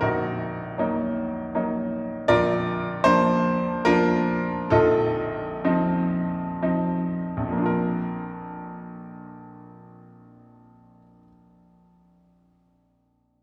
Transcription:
0.01 2.25 A#0 medium
0.01 2.25 A#1 medium
0.01 0.78 D#4 medium
0.01 1.88 F#4 medium
0.01 1.91 A#4 medium
0.78 1.50 F#3 medium
0.78 1.51 A#3 medium
0.78 1.51 D#4 medium
1.55 2.26 F#3 medium
1.55 2.26 A#3 medium
1.55 2.26 D#4 medium
2.28 4.68 A#0 medium
2.28 4.68 A#1 medium
2.28 3.01 F4 medium
2.28 3.01 A#4 medium
2.28 3.05 D5 loud
3.04 3.83 F3 medium
3.04 3.82 A#3 medium
3.04 3.83 D4 medium
3.04 3.86 C5 loud
3.85 4.68 F3 medium
3.85 4.68 A#3 medium
3.85 4.68 D4 medium
3.85 4.68 F4 loud
3.85 4.71 A#4 loud
4.70 7.64 A#0 medium
4.70 7.36 A#1 medium
4.70 5.63 D#4 medium
4.70 7.12 F4 medium
4.70 7.15 A4 loud
5.64 6.59 F3 medium
5.64 6.59 C4 medium
5.64 6.59 D#4 medium
6.62 7.45 F3 medium
6.62 7.64 C4 medium
6.62 7.64 D#4 medium
7.37 10.98 A#1 medium
7.42 11.03 F2 soft
7.47 11.08 F3 medium
7.52 11.13 A#3 medium
7.58 11.18 D4 medium
7.62 11.23 F4 medium
7.62 11.27 A#4 medium

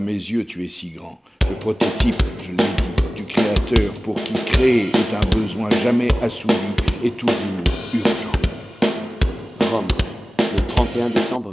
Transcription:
1.41 kick loud
1.41 closed hi-hat medium
1.61 closed hi-hat medium
1.81 snare loud
1.81 closed hi-hat medium
2.00 kick medium
2.00 closed hi-hat medium
2.11 snare soft
2.19 kick loud
2.19 closed hi-hat medium
2.39 closed hi-hat medium
2.58 snare loud
2.58 closed hi-hat medium
2.78 kick medium
2.78 closed hi-hat medium
2.98 kick loud
2.98 closed hi-hat medium
3.18 closed hi-hat medium
3.37 snare loud
3.37 closed hi-hat medium
3.56 kick medium
3.56 closed hi-hat medium
3.76 kick loud
3.76 closed hi-hat medium
3.96 closed hi-hat medium
4.16 snare medium
4.35 snare medium
4.54 kick loud
4.54 crash loud
4.94 snare loud
4.94 open hi-hat medium
5.22 kick medium
5.32 kick loud
5.32 open hi-hat medium
5.71 snare loud
5.71 open hi-hat medium
5.81 snare soft
6.09 kick loud
6.09 open hi-hat medium
6.49 snare loud
6.49 open hi-hat medium
6.78 kick medium
6.88 kick medium
6.88 open hi-hat medium
7.27 snare loud
7.27 open hi-hat medium
7.38 snare soft
7.66 kick loud
7.66 crash loud
8.05 snare loud
8.05 open hi-hat medium
8.34 kick medium
8.44 kick loud
8.44 open hi-hat medium
8.82 snare loud
8.82 open hi-hat medium
9.21 kick loud
9.21 open hi-hat medium
9.60 snare loud
9.60 open hi-hat medium
9.90 kick medium
9.99 kick loud
9.99 open hi-hat medium
10.38 snare loud
10.38 open hi-hat medium
10.58 kick medium
10.69 snare soft
10.77 kick loud
10.77 crash loud
11.16 snare loud
11.16 open hi-hat medium

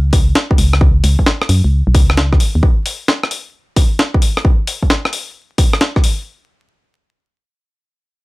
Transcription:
0.00 0.34 C#2 medium
0.13 kick loud
0.13 open hi-hat loud
0.35 snare loud
0.51 kick loud
0.58 1.02 C#2 medium
0.58 open hi-hat medium
0.73 cross-stick medium
0.81 kick loud
1.04 1.17 C#2 medium
1.04 open hi-hat loud
1.19 kick medium
1.26 snare loud
1.42 cross-stick medium
1.49 1.62 F#2 loud
1.49 open hi-hat medium
1.64 1.83 C#2 medium
1.87 1.96 B1 loud
1.95 2.38 C#2 loud
1.95 kick loud
1.95 open hi-hat loud
2.10 cross-stick medium
2.17 snare loud
2.33 kick loud
2.33 cross-stick soft
2.40 open hi-hat medium
2.55 2.62 D#2 medium
2.63 kick loud
2.86 open hi-hat loud
3.08 snare loud
3.23 cross-stick medium
3.31 open hi-hat medium
3.76 kick medium
3.76 open hi-hat loud
3.99 snare loud
4.14 kick medium
4.22 open hi-hat medium
4.37 cross-stick medium
4.45 kick loud
4.67 open hi-hat loud
4.83 kick medium
4.90 snare loud
5.05 cross-stick medium
5.13 open hi-hat medium
5.58 kick loud
5.58 open hi-hat loud
5.73 cross-stick medium
5.81 snare loud
5.96 kick medium
5.96 cross-stick soft
6.04 open hi-hat medium

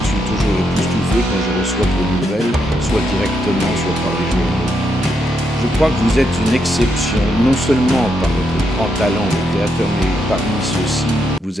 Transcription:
0.04 0.37 B0 loud
0.04 0.38 B1 medium
0.04 0.38 F#2 loud
0.04 0.39 B2 loud
0.04 kick loud
0.04 ride loud
0.39 1.07 F1 medium
0.39 1.10 F2 loud
0.39 1.09 C3 medium
0.39 1.09 F3 loud
0.39 kick loud
0.39 snare soft
0.39 ride medium
0.76 snare loud
0.76 ride loud
1.09 1.78 B1 medium
1.09 1.80 B2 medium
1.09 1.80 F#3 medium
1.09 1.81 B3 medium
1.09 kick loud
1.09 crash loud
1.82 2.16 F#1 medium
1.82 2.16 F#2 loud
1.82 2.17 C#3 loud
1.82 2.17 F#3 medium
1.82 kick loud
1.82 ride medium
2.17 muted distorted electric guitar stroke medium
2.17 muted picked electric bass stroke soft
2.22 snare medium
2.39 snare medium
2.52 2.87 D1 medium
2.52 2.87 D2 medium
2.52 2.88 A2 medium
2.52 2.88 D3 loud
2.52 mid tom loud
2.72 floor tom loud
2.89 3.57 B0 loud
2.89 3.59 B1 loud
2.89 3.60 F#2 loud
2.89 3.60 B2 medium
2.89 kick loud
2.89 crash loud
3.25 ride medium
3.60 4.28 E1 loud
3.60 4.30 E2 medium
3.60 4.31 B2 loud
3.60 4.31 E3 medium
3.60 snare loud
3.60 ride loud
3.96 ride medium
4.31 4.99 B0 medium
4.31 5.02 B1 loud
4.31 5.02 F#2 loud
4.31 5.03 B2 loud
4.31 kick loud
4.31 ride loud
4.68 ride medium
5.02 5.70 D1 loud
5.02 5.72 D2 loud
5.02 5.73 A2 loud
5.02 5.73 D3 medium
5.02 snare loud
5.02 ride loud
5.38 ride medium
5.73 6.08 B0 loud
5.73 6.08 B1 medium
5.73 6.09 F#2 loud
5.73 6.09 B2 loud
5.73 kick loud
5.73 ride loud
6.09 6.77 F1 loud
6.09 6.79 F2 medium
6.09 6.80 C3 medium
6.09 6.80 F3 loud
6.09 kick loud
6.09 ride medium
6.46 snare loud
6.46 ride loud
6.80 7.14 D1 loud
6.80 7.15 D2 medium
6.80 7.16 A2 medium
6.80 7.16 D3 medium
6.80 kick loud
6.80 crash loud
7.17 7.50 F1 medium
7.17 7.51 F2 loud
7.17 7.52 C3 loud
7.17 7.52 F3 loud
7.17 kick loud
7.51 7.85 E1 loud
7.51 7.87 E2 medium
7.51 7.87 B2 loud
7.51 7.88 E3 loud
7.51 ride medium
7.88 8.21 F#1 medium
7.88 8.23 F#2 medium
7.88 8.23 C#3 medium
7.88 8.23 F#3 loud
7.88 snare loud
7.88 ride loud
8.24 8.57 E1 loud
8.24 8.59 E2 loud
8.24 8.59 B2 medium
8.24 8.59 E3 loud
8.24 kick loud
8.24 ride medium
8.59 9.27 B0 loud
8.59 9.30 B1 loud
8.59 9.30 F#2 loud
8.59 9.30 B2 loud
8.59 kick loud
8.59 ride medium
8.96 snare soft
8.96 ride medium
9.30 9.98 E1 loud
9.30 10.00 E2 medium
9.30 10.01 B2 medium
9.30 10.01 E3 loud
9.30 snare loud
9.30 ride medium
9.67 ride medium
10.01 10.69 B0 loud
10.01 10.71 B1 loud
10.01 10.72 F#2 loud
10.01 10.72 B2 loud
10.01 kick loud
10.01 ride loud
10.38 ride medium
10.58 snare soft
10.73 11.38 D1 loud
10.73 11.38 D2 medium
10.73 11.38 A2 medium
10.73 11.38 D3 loud
10.73 snare loud
10.73 ride loud
11.09 ride medium

